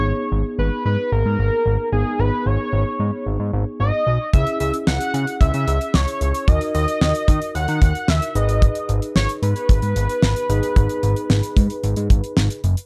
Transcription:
<<
  \new Staff \with { instrumentName = "Analog synth lead" } { \time 4/4 \key gis \minor \tempo 4 = 112 cis''8 r8 b'8 b'8 ais'4. gis'8 | b'8 cis''4. r4 dis''4 | e''8 e''8 fis''4 e''4 cis''4 | dis''8 dis''8 dis''4 fis''4 e''8 dis''8~ |
dis''8 r8 cis''8 b'2~ b'8~ | b'2. r4 | }
  \new Staff \with { instrumentName = "Tine electric piano" } { \time 4/4 \key gis \minor <b dis' gis'>2.~ <b dis' gis'>8 <b dis' gis'>8~ | <b dis' gis'>2.~ <b dis' gis'>8 r8 | <cis' e' gis'>1 | <dis' fis' ais'>2.~ <dis' fis' ais'>8 <dis' gis' b'>8~ |
<dis' gis' b'>2.~ <dis' gis' b'>8 <dis' gis' b'>8~ | <dis' gis' b'>2.~ <dis' gis' b'>8 r8 | }
  \new Staff \with { instrumentName = "Analog synth bass" } { \clef bass \time 4/4 \key gis \minor gis,,16 r16 gis,,16 r16 gis,,16 r16 gis,16 r16 gis,,16 gis,16 gis,,16 r16 gis,,16 r16 gis,,16 r16 | gis,,16 r16 gis,,16 r16 gis,,16 r16 gis,16 r16 gis,,16 gis,16 gis,,16 r16 gis,,16 r16 b,,16 r16 | cis,16 r16 cis,16 r16 cis,16 r16 cis16 r16 cis,16 cis16 cis,16 r16 cis,16 r16 cis,16 r16 | dis,16 r16 dis,16 r16 dis,16 r16 dis16 r16 dis,16 dis16 dis,16 r16 dis,16 r16 gis,,8~ |
gis,,16 r16 gis,,16 r16 gis,,16 r16 gis,16 r16 gis,,16 gis,16 gis,,16 r16 gis,,16 r16 gis,,16 r16 | gis,,16 r16 gis,,16 r16 gis,,16 r16 gis,16 r16 gis,,16 gis,16 gis,,16 r16 gis,,16 r16 fis,,16 r16 | }
  \new DrumStaff \with { instrumentName = "Drums" } \drummode { \time 4/4 r4 r4 r4 r4 | r4 r4 r4 r4 | <hh bd>16 hh16 hh16 hh16 sn16 hh16 hh16 hh16 <hh bd>16 hh16 hh16 hh16 sn16 hh16 hh16 hh16 | <hh bd>16 hh16 hh16 hh16 sn16 hh16 <hh bd>16 hh16 hh16 hh16 <hh bd>16 hh16 sn16 hh16 hh16 hh16 |
<hh bd>16 hh16 hh16 hh16 sn16 hh16 hh16 hh16 <hh bd>16 hh16 hh16 hh16 sn16 hh16 hh16 hh16 | <hh bd>16 hh16 hh16 hh16 sn16 hh16 <hh bd>16 hh16 hh16 hh16 <hh bd>16 hh16 sn16 hh16 hh16 hh16 | }
>>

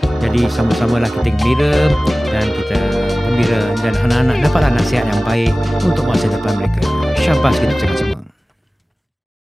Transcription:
<<
  \new Staff \with { instrumentName = "String section" } { \time 4/4 \key g \minor \tempo 4 = 88 <c'' ees'' fis''>1 | <f'' a''>1~ | <f'' a''>2 <c'' ees'' fis''>2 | }
  \new Staff \with { instrumentName = "Lead electric guitar" } { \time 4/4 \key g \minor r2 c'''16 d''16 c''16 c'''16 d''16 c''16 bes'8~ | bes'2~ bes'8 r4. | r2 c'''16 d''16 c''16 c'''16 d''16 c''16 g'8 | }
  \new Staff \with { instrumentName = "Tonewheel organ" } { \time 4/4 \key g \minor <c' ees' fis' a'>4.~ <c' ees' fis' a'>16 r8. <c' ees' fis' a'>4. | <bes d' f' bes'>4.~ <bes d' f' bes'>16 r8. <bes d' f' g'>4. | <bes d' f' a'>4.~ <bes d' f' a'>16 r16 <c' ees' fis' a'>8 <c' ees' fis' c''>4. | }
  \new Staff \with { instrumentName = "Clean electric guitar" } { \time 4/4 \key g \minor <ees a c' fis'>8 r8 <ees a c' fis'>8 r4 <a c' fis'>8 <ees a c' fis'>8 r8 | <f bes d' a'>8 r8 <f bes d' a'>8 r4 <bes d' a'>8 <f bes d' a'>8 r8 | r4 <f bes d' a'>8 r8 <fis c' ees' a'>8 <c' ees' a'>8 <fis c' ees' a'>8 r8 | }
  \new Staff \with { instrumentName = "Fingered electric bass" } { \clef bass \time 4/4 \key g \minor d,4.~ d,16 d,8. d,4. | g,,4.~ g,,16 g,,8. g,,4~ g,,16 r16 | g,,4.~ g,,16 a,,16 d,8 d,4. | }
  \new DrumStaff \with { instrumentName = "Drums" } \drummode { \time 4/4 <hh bd>16 hh16 hh16 hh16 <hh sn>16 hh16 hh8 hh8 <hh sn>16 <hh bd>16 <hh sn>16 hh16 hh8 | <hh bd>16 hh16 hh8 <hh sn>16 hh16 hh16 hh16 hh8 hh16 <hh bd>16 <hh sn>16 hh16 hh16 hh16 | <hh bd>16 <hh sn>16 hh16 hh16 <hh sn>16 hh16 hh8 hh8 hh16 hh16 sn16 tommh16 toml16 tomfh16 | }
>>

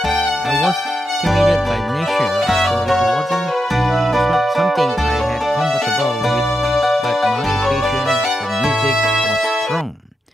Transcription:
<<
  \new Staff \with { instrumentName = "Trumpet" } { \time 3/4 \key b \minor \tempo 4 = 147 r2. | r2. | r2. | r8 e''8 d''4 d''8 b'8 |
\key d \major r2. | r2. | r2. | r2. | }
  \new Staff \with { instrumentName = "Violin section" } { \time 3/4 \key b \minor g''8 fis''8 a''8 g''4 fis''8 | d''4 \tuplet 3/2 { r4 r16 e''16 } d''8.~ d''32 fis''32 | e''8 d''8 cis''4 cis''8 b'8~ | b'2 r8 b'16 a'16 |
\key d \major a'8 cis''8 d''8 e''8 fis''8 d''8~ | d''2~ d''8 b'16 a'16 | a'8 cis''8 d''8 e''8 \tuplet 3/2 { fis''8 fis''16 e''8.~ } | e''2~ e''8 b'16 r16 | }
  \new Staff \with { instrumentName = "Cavaquinho" } { \time 3/4 \key b \minor <d' a' d'' fis''>4 <d' a' d'' fis''>8 <a' d'' fis''>8 <d' a' d'' fis''>4 | <d' g' b' d''>4 <d' g' b' d''>8 <g' b' d''>8 <d' g' b' d''>8 <g' b' d''>8 | <fis' ais' cis'' fis''>4 <fis' ais' cis'' fis''>8 <ais' cis'' fis''>8 <fis' ais' cis'' fis''>4 | <d' b' d'' fis''>4 <d' b' d'' fis''>8 <b' d'' fis''>8 <d' b' d'' fis''>8 <b' d'' fis''>8 |
\key d \major <d' a' d'' fis''>4 <d' a' d'' fis''>8 <a' d'' fis''>8 <d' a' d'' fis''>4 | <d' b' d'' fis''>4 <d' b' d'' fis''>8 <b' d'' fis''>8 <d' b' d'' fis''>8 <b' d'' fis''>8 | <d' g' b' d''>4 <d' g' b' d''>8 <g' b' d''>8 <d' g' b' d''>8 <g' b' d''>8 | <e' a' cis'' e''>4 <e' a' cis'' e''>8 <a' cis'' e''>8 <e' a' cis'' e''>4 | }
  \new Staff \with { instrumentName = "Upright bass" } { \clef bass \time 3/4 \key b \minor d,2 r4 | g,,2 r4 | fis,,2 r4 | b,,2 r4 |
\key d \major d,2 r4 | b,,2 r4 | g,,2 r4 | a,,2 r4 | }
>>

